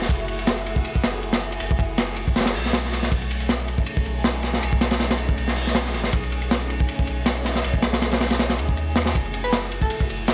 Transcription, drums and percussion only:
0.02 snare medium
0.09 kick loud
0.09 ride medium
0.20 ride soft
0.28 ride medium
0.39 ride soft
0.47 snare loud
0.47 ride medium
0.58 ride soft
0.66 ride medium
0.76 kick medium
0.85 ride medium
0.95 kick medium
1.04 snare loud
1.04 ride medium
1.23 ride medium
1.33 snare loud
1.33 ride medium
1.52 ride medium
1.60 ride medium
1.71 kick loud
1.79 kick loud
1.79 ride medium
1.98 snare loud
1.98 ride loud
2.17 ride medium
2.28 kick loud
2.36 snare medium
2.36 ride medium
2.41 snare medium
2.41 ride medium
2.46 snare loud
2.46 ride medium
2.55 open hi-hat medium
2.66 snare medium
2.73 snare loud
2.73 ride medium
2.85 snare soft
2.93 snare soft
2.93 ride medium
3.03 snare medium
3.11 kick loud
3.11 ride medium
3.22 ride soft
3.31 ride medium
3.40 ride soft
3.49 snare loud
3.49 ride medium
3.60 ride soft
3.68 ride medium
3.78 kick medium
3.86 ride medium
3.97 kick medium
4.06 ride medium
4.24 snare loud
4.24 ride medium
4.35 ride soft
4.43 snare soft
4.43 ride medium
4.54 snare medium
4.63 ride medium
4.73 kick medium
4.81 snare loud
4.81 ride medium
4.91 snare loud
4.91 ride medium
5.00 snare loud
5.00 ride medium
5.11 snare loud
5.11 ride medium
5.18 ride medium
5.29 kick loud
5.38 ride medium
5.48 snare medium
5.56 open hi-hat medium
5.67 snare soft
5.75 snare loud
5.75 ride medium
5.85 snare soft
5.94 snare soft
5.94 ride medium
6.04 snare medium
6.13 kick loud
6.13 ride medium
6.23 ride soft
6.32 ride medium
6.42 ride soft
6.51 snare loud
6.51 ride medium
6.61 ride soft
6.70 ride medium
6.80 kick medium
6.88 ride medium
6.99 kick medium
7.07 ride medium
7.26 snare loud
7.26 ride medium
7.37 ride soft
7.45 snare soft
7.45 ride medium
7.55 snare medium
7.64 ride medium
7.74 kick medium
7.83 snare loud
7.83 ride medium
7.93 snare loud
7.93 ride medium
8.02 snare loud
8.02 ride medium
8.12 snare loud
8.12 ride medium
8.21 snare loud
8.21 ride medium
8.30 snare loud
8.30 ride medium
8.39 snare loud
8.39 ride medium
8.50 snare medium
8.50 ride medium
8.59 ride medium
8.69 kick medium
8.77 ride medium
8.96 snare loud
8.96 ride medium
9.06 snare loud
9.06 ride medium
9.15 kick loud
9.15 closed hi-hat medium
9.15 ride medium
9.25 ride soft
9.34 closed hi-hat medium
9.34 ride medium
9.44 ride soft
9.53 snare loud
9.53 closed hi-hat medium
9.53 ride loud
9.63 snare soft
9.63 ride soft
9.72 closed hi-hat medium
9.72 ride medium
9.82 kick loud
9.90 closed hi-hat medium
9.90 ride medium
10.00 kick medium
10.09 closed hi-hat medium
10.09 ride medium
10.28 snare loud
10.28 closed hi-hat medium
10.28 ride medium

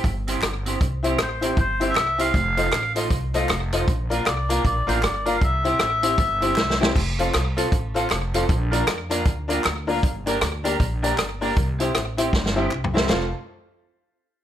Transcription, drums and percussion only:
0.04 kick loud
0.04 closed hi-hat medium
0.28 closed hi-hat medium
0.42 cross-stick loud
0.42 clap loud
0.42 closed hi-hat medium
0.66 closed hi-hat medium
0.81 kick loud
0.81 closed hi-hat medium
1.04 closed hi-hat medium
1.19 cross-stick loud
1.19 clap loud
1.19 closed hi-hat medium
1.42 closed hi-hat loud
1.57 kick loud
1.57 closed hi-hat medium
1.81 closed hi-hat medium
1.95 cross-stick loud
1.95 clap loud
1.95 closed hi-hat medium
2.19 closed hi-hat medium
2.34 kick loud
2.34 closed hi-hat medium
2.57 closed hi-hat medium
2.72 cross-stick loud
2.72 clap loud
2.72 closed hi-hat medium
2.96 closed hi-hat loud
3.10 kick loud
3.10 closed hi-hat medium
3.34 closed hi-hat medium
3.49 cross-stick loud
3.49 clap loud
3.49 closed hi-hat medium
3.73 closed hi-hat medium
3.88 kick loud
3.88 closed hi-hat medium
4.11 closed hi-hat medium
4.26 cross-stick loud
4.26 clap loud
4.26 closed hi-hat medium
4.50 closed hi-hat loud
4.65 kick loud
4.65 closed hi-hat medium
4.89 closed hi-hat medium
5.03 cross-stick loud
5.03 clap medium
5.03 closed hi-hat medium
5.26 closed hi-hat medium
5.41 kick loud
5.41 closed hi-hat medium
5.65 closed hi-hat medium
5.79 cross-stick loud
5.79 clap loud
5.79 closed hi-hat medium
6.03 closed hi-hat loud
6.18 kick loud
6.18 closed hi-hat medium
6.42 closed hi-hat medium
6.56 snare medium
6.56 clap loud
6.70 snare medium
6.83 snare loud
6.96 kick loud
6.96 crash loud
7.19 closed hi-hat medium
7.34 cross-stick loud
7.34 clap loud
7.34 closed hi-hat medium
7.58 closed hi-hat loud
7.72 kick loud
7.72 closed hi-hat medium
7.96 closed hi-hat medium
8.10 cross-stick loud
8.10 clap loud
8.10 closed hi-hat medium
8.34 closed hi-hat loud
8.49 kick loud
8.49 closed hi-hat medium
8.73 closed hi-hat medium
8.87 cross-stick loud
8.87 clap loud
8.87 closed hi-hat medium
9.11 closed hi-hat loud
9.25 kick loud
9.25 closed hi-hat loud
9.50 closed hi-hat loud
9.64 cross-stick loud
9.64 clap loud
9.64 closed hi-hat medium
9.89 open hi-hat medium
10.03 kick loud
10.03 closed hi-hat loud
10.27 closed hi-hat loud
10.41 cross-stick loud
10.41 clap loud
10.41 closed hi-hat medium
10.65 closed hi-hat loud
10.80 kick loud
10.80 closed hi-hat medium
11.04 closed hi-hat medium
11.18 cross-stick loud
11.18 clap loud
11.18 closed hi-hat medium
11.42 open hi-hat medium
11.56 kick loud
11.56 closed hi-hat loud
11.80 closed hi-hat medium
11.95 cross-stick loud
11.95 clap loud
11.95 closed hi-hat medium
12.18 closed hi-hat loud
12.33 kick loud
12.33 snare medium
12.46 snare medium
12.71 clap medium
12.84 floor tom medium
12.97 snare loud
13.10 snare loud
13.10 clap medium

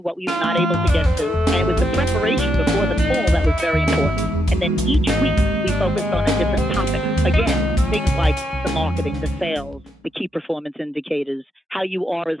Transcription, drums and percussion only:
0.27 snare medium
0.44 high tom medium
0.57 mid tom medium
0.74 floor tom medium
0.87 kick loud
0.87 hi-hat pedal medium
0.87 ride medium
1.04 kick medium
1.04 snare soft
1.17 hi-hat pedal medium
1.17 ride medium
1.47 snare medium
1.47 hi-hat pedal medium
1.47 ride medium
1.77 kick medium
1.77 hi-hat pedal medium
1.77 ride medium
1.94 snare soft
1.94 ride medium
2.07 hi-hat pedal medium
2.07 ride medium
2.38 snare soft
2.38 hi-hat pedal medium
2.38 ride medium
2.54 kick medium
2.67 snare medium
2.67 hi-hat pedal medium
2.67 ride medium
2.98 kick medium
2.98 hi-hat pedal medium
2.98 ride medium
3.14 ride medium
3.27 kick loud
3.27 hi-hat pedal medium
3.27 ride medium
3.44 kick medium
3.58 hi-hat pedal medium
3.58 ride medium
3.88 snare loud
3.88 hi-hat pedal medium
3.88 ride medium
4.18 hi-hat pedal medium
4.18 ride medium
4.48 kick medium
4.48 hi-hat pedal medium
4.48 ride medium
4.78 hi-hat pedal medium
4.78 ride medium
4.94 kick medium
5.07 snare medium
5.07 hi-hat pedal medium
5.07 ride medium
5.38 kick medium
5.38 hi-hat pedal medium
5.38 ride medium
5.68 hi-hat pedal medium
5.68 ride medium
5.98 hi-hat pedal medium
5.98 ride medium
6.27 snare medium
6.27 hi-hat pedal medium
6.27 ride medium
6.57 kick medium
6.57 hi-hat pedal medium
6.57 ride medium
6.74 snare soft
6.74 ride medium
6.87 hi-hat pedal medium
6.87 ride medium
7.17 hi-hat pedal medium
7.17 ride medium
7.34 kick medium
7.47 snare medium
7.47 hi-hat pedal medium
7.47 ride medium
7.77 kick medium
7.77 hi-hat pedal medium
7.77 ride medium
7.94 ride medium
8.07 kick loud
8.07 hi-hat pedal medium
8.07 ride medium
8.23 kick medium
8.23 snare soft
8.37 hi-hat pedal medium
8.37 ride medium
8.67 snare medium
8.67 hi-hat pedal medium
8.67 ride medium
8.97 hi-hat pedal medium
8.97 ride medium
9.13 snare soft
9.26 kick medium
9.26 hi-hat pedal medium
9.26 ride medium
9.56 hi-hat pedal medium
9.56 ride medium
9.73 kick medium
9.86 snare medium
9.86 hi-hat pedal medium
9.86 ride medium
10.16 hi-hat pedal medium
10.16 ride soft

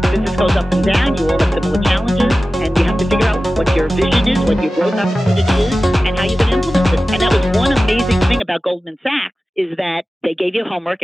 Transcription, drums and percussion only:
0.04 kick loud
0.04 clap loud
0.04 closed hi-hat medium
0.15 closed hi-hat medium
0.26 open hi-hat loud
0.38 closed hi-hat soft
0.49 kick loud
0.49 clap loud
0.49 closed hi-hat medium
0.61 closed hi-hat soft
0.72 open hi-hat loud
0.84 closed hi-hat medium
0.95 kick loud
0.95 clap loud
0.95 closed hi-hat medium
1.06 closed hi-hat medium
1.17 open hi-hat loud
1.29 closed hi-hat soft
1.40 kick loud
1.40 clap loud
1.40 closed hi-hat medium
1.52 closed hi-hat medium
1.63 open hi-hat loud
1.75 closed hi-hat medium
1.86 kick loud
1.86 clap loud
1.86 closed hi-hat medium
1.97 closed hi-hat medium
2.08 open hi-hat loud
2.20 closed hi-hat soft
2.31 kick loud
2.31 clap loud
2.31 closed hi-hat medium
2.43 closed hi-hat medium
2.54 open hi-hat loud
2.65 closed hi-hat medium
2.76 kick loud
2.76 clap loud
2.76 closed hi-hat medium
2.88 closed hi-hat soft
2.99 open hi-hat loud
3.11 closed hi-hat medium
3.22 kick loud
3.22 clap loud
3.22 closed hi-hat medium
3.34 closed hi-hat medium
3.45 open hi-hat loud
3.56 closed hi-hat medium
3.67 kick loud
3.67 clap loud
3.67 closed hi-hat medium
3.79 closed hi-hat medium
3.90 open hi-hat medium
4.02 closed hi-hat medium
4.13 kick loud
4.13 clap loud
4.13 closed hi-hat medium
4.24 closed hi-hat medium
4.35 open hi-hat loud
4.47 closed hi-hat medium
5.15 high tom medium
5.26 mid tom medium
5.38 mid tom medium
5.49 kick loud
5.49 clap loud
5.49 closed hi-hat loud
5.49 ride medium
5.49 tambourine medium
5.49 crash loud
5.61 closed hi-hat medium
5.61 tambourine soft
5.72 open hi-hat loud
5.72 ride medium
5.83 closed hi-hat medium
5.83 mid tom medium
5.83 tambourine medium
5.95 kick loud
5.95 clap loud
5.95 closed hi-hat loud
5.95 ride medium
5.95 tambourine soft
6.06 closed hi-hat medium
6.06 tambourine soft
6.17 open hi-hat loud
6.17 ride medium
6.29 closed hi-hat medium
6.29 tambourine medium
6.40 kick loud
6.40 clap loud
6.40 closed hi-hat medium
6.40 mid tom medium
6.40 ride medium
6.40 tambourine soft
6.52 closed hi-hat medium
6.52 tambourine soft
6.63 open hi-hat loud
6.63 ride medium
6.74 closed hi-hat medium
6.74 tambourine medium
6.85 kick loud
6.85 clap loud
6.85 closed hi-hat medium
6.85 ride medium
6.85 tambourine soft
6.97 closed hi-hat medium
6.97 mid tom medium
6.97 tambourine soft
7.08 open hi-hat loud
7.08 ride medium
7.20 closed hi-hat medium
7.20 tambourine medium
7.31 kick loud
7.31 clap loud
7.31 closed hi-hat loud
7.31 ride medium
7.31 tambourine medium
7.43 closed hi-hat medium
7.43 tambourine soft
7.54 mid tom medium
7.54 open hi-hat loud
7.54 ride medium
7.65 closed hi-hat medium
7.65 tambourine medium
7.76 kick loud
7.76 clap loud
7.76 closed hi-hat loud
7.76 ride medium
7.76 tambourine soft
7.88 closed hi-hat medium
7.88 tambourine soft
7.99 open hi-hat loud
7.99 ride medium
8.11 closed hi-hat medium
8.11 mid tom medium
8.11 tambourine medium
8.22 kick loud
8.22 clap loud
8.22 closed hi-hat loud
8.22 ride medium
8.22 tambourine medium
8.33 closed hi-hat medium
8.33 tambourine soft

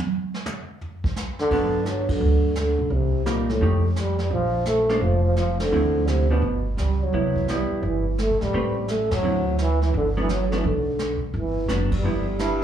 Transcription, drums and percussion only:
0.34 snare soft
0.46 hi-hat pedal medium
0.46 mid tom loud
0.81 floor tom soft
1.04 kick medium
1.16 snare soft
1.16 hi-hat pedal medium
1.39 snare soft
1.51 brush sweep soft
1.51 kick medium
1.51 crash medium
1.85 snare soft
1.85 hi-hat pedal medium
2.09 kick medium
2.09 ride medium
2.21 brush sweep soft
2.55 snare medium
2.55 hi-hat pedal soft
2.90 brush sweep soft
2.90 kick soft
3.26 snare medium
3.26 hi-hat pedal medium
3.49 snare soft
3.61 brush sweep soft
3.61 kick soft
3.96 snare medium
3.96 hi-hat pedal soft
4.19 snare soft
4.31 brush sweep soft
4.31 kick soft
4.65 snare medium
4.65 hi-hat pedal medium
4.89 snare soft
5.01 brush sweep soft
5.01 kick soft
5.36 snare medium
5.36 hi-hat pedal soft
5.60 snare medium
5.60 ride medium
5.72 brush sweep soft
6.07 snare medium
6.07 hi-hat pedal soft
6.42 brush sweep soft
6.42 kick soft
6.78 snare medium
6.78 hi-hat pedal medium
7.13 brush sweep soft
7.13 kick soft
7.36 kick medium
7.48 snare medium
7.48 hi-hat pedal soft
7.83 brush sweep soft
7.83 kick soft
8.18 snare medium
8.18 hi-hat pedal soft
8.41 snare soft
8.53 brush sweep soft
8.53 kick soft
8.88 snare medium
8.88 hi-hat pedal soft
9.11 snare medium
9.11 ride medium
9.23 brush sweep soft
9.58 snare medium
9.58 hi-hat pedal soft
9.82 snare soft
9.94 brush sweep soft
9.94 kick soft
10.29 snare medium
10.29 hi-hat pedal medium
10.52 snare soft
10.64 brush sweep soft
10.64 kick soft
10.99 snare medium
10.99 hi-hat pedal soft
11.34 brush sweep soft
11.34 kick soft
11.69 snare medium
11.69 hi-hat pedal medium
11.92 kick medium
11.92 ride medium
12.04 brush sweep soft
12.39 snare medium
12.39 hi-hat pedal medium

